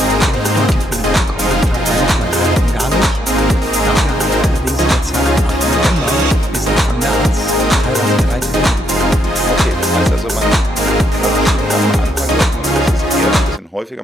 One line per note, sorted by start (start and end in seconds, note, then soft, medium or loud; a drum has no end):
0.00 0.31 G#1 loud
0.00 0.31 G#3 medium
0.00 0.67 A#3 medium
0.00 0.31 C4 medium
0.00 0.67 C4 medium
0.00 0.31 D#4 medium
0.00 0.67 G#4 medium
0.00 0.31 A#4 medium
0.00 0.31 D#5 loud
0.10 closed hi-hat soft
0.10 shaker soft
0.22 kick loud
0.22 clap loud
0.22 closed hi-hat medium
0.22 shaker soft
0.34 0.66 G#2 loud
0.34 0.66 G#3 loud
0.34 0.66 C4 medium
0.34 0.66 D#4 medium
0.34 0.66 A#4 medium
0.34 0.66 C5 loud
0.34 closed hi-hat soft
0.45 cross-stick medium
0.45 open hi-hat loud
0.45 shaker medium
0.57 closed hi-hat soft
0.57 shaker soft
0.69 1.02 F1 loud
0.69 0.82 F3 medium
0.69 2.54 G#3 medium
0.69 0.82 C4 medium
0.69 0.82 D#4 medium
0.69 2.54 D#4 medium
0.69 2.54 F4 medium
0.69 0.82 G#4 medium
0.69 0.82 D#5 medium
0.69 kick loud
0.69 closed hi-hat medium
0.69 shaker soft
0.81 closed hi-hat soft
0.81 shaker soft
0.92 cross-stick medium
0.92 open hi-hat loud
0.92 shaker medium
1.04 1.37 F1 medium
1.04 1.17 F3 medium
1.04 1.17 C4 medium
1.04 1.17 D#4 medium
1.04 1.17 G#4 medium
1.04 1.17 D#5 loud
1.04 closed hi-hat soft
1.04 shaker soft
1.15 kick loud
1.15 clap loud
1.15 closed hi-hat medium
1.15 shaker soft
1.27 closed hi-hat soft
1.39 1.72 F1 loud
1.39 1.71 F3 medium
1.39 1.71 C4 medium
1.39 1.71 D#4 medium
1.39 1.71 G#4 medium
1.39 1.71 F5 medium
1.39 open hi-hat loud
1.39 shaker medium
1.51 cross-stick medium
1.51 closed hi-hat soft
1.51 shaker soft
1.63 kick loud
1.63 closed hi-hat medium
1.63 shaker soft
1.74 2.19 F1 loud
1.74 2.18 F3 medium
1.74 2.18 C4 medium
1.74 2.18 D#4 medium
1.74 2.18 G#4 medium
1.74 2.18 D#5 loud
1.74 closed hi-hat soft
1.86 open hi-hat loud
1.86 shaker medium
1.98 closed hi-hat soft
1.98 shaker soft
2.09 kick loud
2.09 clap loud
2.09 closed hi-hat medium
2.09 shaker soft
2.21 2.54 F2 loud
2.21 2.53 F3 loud
2.21 2.53 C4 medium
2.21 2.53 D#4 medium
2.21 2.53 G#4 medium
2.21 2.53 C5 loud
2.21 closed hi-hat soft
2.33 cross-stick medium
2.33 open hi-hat loud
2.33 shaker medium
2.45 closed hi-hat soft
2.45 shaker soft
2.56 2.89 G#1 loud
2.56 2.70 G#3 medium
2.56 4.42 A#3 medium
2.56 2.70 C4 medium
2.56 4.42 C4 medium
2.56 2.70 D#4 medium
2.56 4.42 G#4 medium
2.56 2.70 A#4 medium
2.56 2.70 D#5 medium
2.56 kick loud
2.56 closed hi-hat medium
2.56 shaker soft
2.68 closed hi-hat soft
2.68 shaker soft
2.80 cross-stick medium
2.80 open hi-hat loud
2.80 shaker medium
2.91 3.24 G#1 medium
2.91 3.05 G#3 loud
2.91 3.05 C4 medium
2.91 3.05 D#4 medium
2.91 3.05 A#4 medium
2.91 3.05 D#5 loud
2.91 closed hi-hat soft
2.91 shaker soft
3.03 kick loud
3.03 clap loud
3.03 closed hi-hat medium
3.03 shaker soft
3.15 closed hi-hat soft
3.26 3.59 G#1 loud
3.26 3.59 G#3 medium
3.26 3.59 C4 medium
3.26 3.59 D#4 medium
3.26 3.59 A#4 medium
3.26 3.59 F5 medium
3.26 open hi-hat loud
3.26 shaker medium
3.38 cross-stick medium
3.38 closed hi-hat soft
3.38 shaker soft
3.50 kick loud
3.50 closed hi-hat medium
3.50 shaker soft
3.62 4.06 G#1 loud
3.62 4.06 G#3 medium
3.62 4.06 C4 medium
3.62 4.06 D#4 medium
3.62 4.06 A#4 medium
3.62 4.06 D#5 loud
3.62 open hi-hat medium
3.73 open hi-hat loud
3.73 shaker medium
3.85 closed hi-hat soft
3.85 shaker soft
3.97 kick loud
3.97 clap loud
3.97 closed hi-hat medium
3.97 shaker soft
4.08 4.41 G#1 loud
4.08 4.41 G#3 medium
4.08 4.41 C4 medium
4.08 4.41 D#4 medium
4.08 4.41 A#4 medium
4.08 4.41 C5 loud
4.08 closed hi-hat soft
4.20 cross-stick medium
4.20 open hi-hat loud
4.20 shaker medium
4.32 closed hi-hat soft
4.32 shaker soft
4.44 4.76 C#2 loud
4.44 4.57 F3 medium
4.44 4.57 C#4 medium
4.44 6.29 C#4 medium
4.44 6.29 D#4 medium
4.44 6.29 F4 medium
4.44 kick loud
4.44 closed hi-hat medium
4.44 shaker soft
4.55 closed hi-hat soft
4.55 shaker soft
4.67 cross-stick medium
4.67 open hi-hat loud
4.67 shaker medium
4.79 5.12 C#2 medium
4.79 4.92 F3 medium
4.79 4.92 C#4 medium
4.79 4.92 D#4 medium
4.79 4.92 G#4 medium
4.79 4.92 D#5 loud
4.79 closed hi-hat soft
4.79 shaker soft
4.90 kick loud
4.90 clap loud
4.90 closed hi-hat medium
4.90 shaker soft
5.02 open hi-hat medium
5.02 shaker soft
5.14 5.47 C#2 loud
5.14 5.46 F3 medium
5.14 5.46 C#4 medium
5.14 5.46 D#4 medium
5.14 5.46 G#4 medium
5.14 5.46 F5 medium
5.14 open hi-hat loud
5.14 shaker medium
5.26 cross-stick medium
5.26 closed hi-hat soft
5.26 shaker soft
5.37 kick loud
5.37 closed hi-hat medium
5.37 reverse cymbal medium
5.37 shaker soft
5.49 5.94 C#2 loud
5.49 5.93 F3 medium
5.49 5.93 C#4 medium
5.49 5.93 D#4 medium
5.49 5.93 G#4 medium
5.49 5.93 D#5 loud
5.49 closed hi-hat soft
5.49 shaker soft
5.61 open hi-hat loud
5.61 shaker medium
5.73 closed hi-hat soft
5.73 shaker soft
5.84 kick loud
5.84 clap loud
5.84 closed hi-hat medium
5.84 shaker soft
5.96 6.29 C#2 medium
5.96 6.28 F3 medium
5.96 6.28 C#4 medium
5.96 6.28 D#4 medium
5.96 6.28 G#4 medium
5.96 6.28 C#5 loud
5.96 closed hi-hat soft
6.08 cross-stick medium
6.08 open hi-hat loud
6.08 shaker medium
6.19 closed hi-hat soft
6.19 shaker soft
6.31 6.64 G#1 loud
6.31 6.45 G#3 medium
6.31 8.17 A#3 medium
6.31 8.17 C4 medium
6.31 6.45 C4 medium
6.31 6.45 D#4 medium
6.31 8.17 G#4 medium
6.31 6.45 A#4 medium
6.31 kick loud
6.31 closed hi-hat medium
6.31 shaker soft
6.43 closed hi-hat soft
6.43 shaker soft
6.55 cross-stick medium
6.55 open hi-hat loud
6.55 shaker medium
6.66 6.99 G#1 medium
6.66 6.80 G#3 medium
6.66 6.80 C4 medium
6.66 6.80 D#4 medium
6.66 6.80 A#4 medium
6.66 6.80 D#5 loud
6.66 closed hi-hat soft
6.66 shaker soft
6.78 kick loud
6.78 clap loud
6.78 closed hi-hat medium
6.78 shaker soft
6.90 closed hi-hat soft
7.01 7.34 G#1 loud
7.01 7.34 G#3 medium
7.01 7.34 C4 medium
7.01 7.34 D#4 medium
7.01 7.34 A#4 medium
7.01 7.34 F5 medium
7.01 open hi-hat loud
7.01 shaker medium
7.13 cross-stick medium
7.13 closed hi-hat soft
7.13 shaker soft
7.25 kick loud
7.25 closed hi-hat medium
7.25 shaker soft
7.37 7.81 G#1 loud
7.37 7.81 G#3 medium
7.37 7.81 C4 medium
7.37 7.81 D#4 medium
7.37 7.81 A#4 medium
7.37 7.81 D#5 loud
7.37 open hi-hat medium
7.48 open hi-hat loud
7.48 shaker medium
7.60 closed hi-hat soft
7.60 shaker soft
7.72 kick loud
7.72 clap loud
7.72 closed hi-hat medium
7.72 shaker soft
7.83 8.16 G#2 loud
7.83 8.16 G#3 loud
7.83 8.16 C4 medium
7.83 8.16 D#4 medium
7.83 8.16 A#4 medium
7.83 8.16 C5 loud
7.83 closed hi-hat soft
7.95 cross-stick medium
7.95 open hi-hat loud
7.95 shaker medium
8.07 closed hi-hat soft
8.07 shaker soft
8.19 8.51 F1 loud
8.19 10.04 G#3 medium
8.19 10.04 D#4 medium
8.19 10.04 F4 medium
8.19 8.32 G#4 medium
8.19 kick loud
8.19 closed hi-hat medium
8.19 shaker soft
8.30 closed hi-hat soft
8.30 shaker soft
8.42 cross-stick medium
8.42 open hi-hat loud
8.42 shaker medium
8.54 8.87 F1 medium
8.54 8.67 F3 medium
8.54 8.67 C4 medium
8.54 8.67 D#4 medium
8.54 8.67 G#4 medium
8.54 8.67 D#5 loud
8.54 closed hi-hat soft
8.54 shaker soft
8.65 kick loud
8.65 clap loud
8.65 closed hi-hat medium
8.65 shaker soft
8.77 closed hi-hat soft
8.89 9.22 F1 loud
8.89 9.21 F3 medium
8.89 9.21 C4 medium
8.89 9.21 D#4 medium
8.89 9.21 G#4 medium
8.89 9.21 F5 medium
8.89 open hi-hat loud
8.89 shaker medium
9.01 cross-stick medium
9.01 closed hi-hat soft
9.01 shaker soft
9.12 kick loud
9.12 closed hi-hat medium
9.12 shaker soft
9.24 9.69 F1 loud
9.24 9.68 F3 medium
9.24 9.68 C4 medium
9.24 9.68 D#4 medium
9.24 9.68 G#4 medium
9.24 9.68 D#5 loud
9.24 closed hi-hat soft
9.36 open hi-hat loud
9.36 shaker medium
9.47 closed hi-hat soft
9.47 shaker soft
9.59 kick loud
9.59 clap loud
9.59 closed hi-hat medium
9.59 shaker soft
9.71 10.04 F2 loud
9.71 10.03 F3 loud
9.71 10.03 C4 medium
9.71 10.03 D#4 medium
9.71 10.03 G#4 medium
9.71 10.03 C5 loud
9.71 closed hi-hat soft
9.83 cross-stick medium
9.83 open hi-hat loud
9.83 shaker medium
9.94 closed hi-hat soft
9.94 shaker soft
10.06 10.39 G#1 loud
10.06 11.92 A#3 medium
10.06 11.92 C4 medium
10.06 11.92 G#4 medium
10.06 kick loud
10.06 closed hi-hat medium
10.06 shaker soft
10.18 closed hi-hat soft
10.18 shaker soft
10.30 cross-stick medium
10.30 open hi-hat loud
10.30 shaker medium
10.41 10.74 G#1 medium
10.41 10.55 G#3 medium
10.41 10.55 C4 medium
10.41 10.55 D#4 medium
10.41 10.55 A#4 medium
10.41 10.55 D#5 loud
10.41 closed hi-hat soft
10.41 shaker soft
10.53 kick loud
10.53 clap loud
10.53 closed hi-hat medium
10.53 shaker soft
10.65 closed hi-hat soft
10.76 11.09 G#1 loud
10.76 11.09 G#3 medium
10.76 11.09 C4 medium
10.76 11.09 D#4 medium
10.76 11.09 A#4 medium
10.76 11.09 F5 medium
10.76 open hi-hat loud
10.76 shaker medium
10.88 cross-stick medium
10.88 closed hi-hat soft
10.88 shaker soft
11.00 kick loud
11.00 closed hi-hat medium
11.00 shaker soft
11.12 11.56 G#1 loud
11.12 11.56 G#3 loud
11.12 11.56 C4 medium
11.12 11.56 D#4 medium
11.12 11.56 A#4 medium
11.12 11.56 D#5 loud
11.12 open hi-hat medium
11.23 open hi-hat loud
11.23 shaker medium
11.35 closed hi-hat soft
11.35 shaker soft
11.47 kick loud
11.47 clap loud
11.47 closed hi-hat medium
11.47 shaker soft
11.58 11.91 G#2 loud
11.58 11.91 G#3 loud
11.58 11.91 C4 medium
11.58 11.91 D#4 medium
11.58 11.91 A#4 medium
11.58 11.91 C5 loud
11.58 closed hi-hat soft
11.70 cross-stick medium
11.70 open hi-hat loud
11.70 shaker medium
11.82 closed hi-hat soft
11.82 shaker soft
11.94 12.27 C#2 medium
11.94 12.07 F3 medium
11.94 12.07 C#4 medium
11.94 13.59 C#4 medium
11.94 12.07 D#4 medium
11.94 13.59 D#4 medium
11.94 13.59 F4 medium
11.94 12.07 G#4 medium
11.94 12.07 D#5 medium
11.94 kick loud
11.94 closed hi-hat medium
11.94 shaker soft
12.05 closed hi-hat soft
12.05 shaker soft
12.17 cross-stick medium
12.17 open hi-hat loud
12.17 shaker medium
12.29 12.62 C#2 medium
12.29 12.42 F3 medium
12.29 12.42 C#4 medium
12.29 12.42 D#4 medium
12.29 12.42 G#4 medium
12.29 12.42 D#5 loud
12.29 closed hi-hat soft
12.29 shaker soft
12.41 kick loud
12.41 clap loud
12.41 closed hi-hat medium
12.41 shaker soft
12.52 closed hi-hat soft
12.52 shaker soft
12.64 12.97 C#2 loud
12.64 12.96 F3 medium
12.64 12.96 C#4 medium
12.64 12.96 D#4 medium
12.64 12.96 G#4 medium
12.64 12.96 F5 medium
12.64 open hi-hat loud
12.64 shaker medium
12.76 cross-stick medium
12.76 closed hi-hat soft
12.76 shaker soft
12.87 kick loud
12.87 closed hi-hat medium
12.87 shaker soft
12.99 13.20 C#2 loud
12.99 13.20 F3 medium
12.99 13.20 C#4 medium
12.99 13.20 D#4 medium
12.99 13.20 G#4 medium
12.99 13.20 D#5 loud
12.99 closed hi-hat soft
13.11 open hi-hat loud
13.11 shaker medium
13.22 13.44 C#2 medium
13.22 13.43 F3 loud
13.22 13.43 C#4 medium
13.22 13.43 D#4 medium
13.22 13.43 G#4 medium
13.22 13.43 F5 loud
13.22 closed hi-hat soft
13.22 shaker soft
13.34 kick loud
13.34 clap loud
13.34 closed hi-hat medium
13.34 shaker soft
13.46 13.55 C#2 loud
13.46 13.55 F3 medium
13.46 13.55 C#4 medium
13.46 13.55 D#4 medium
13.46 13.55 G#4 medium
13.46 13.55 F5 medium
13.46 closed hi-hat soft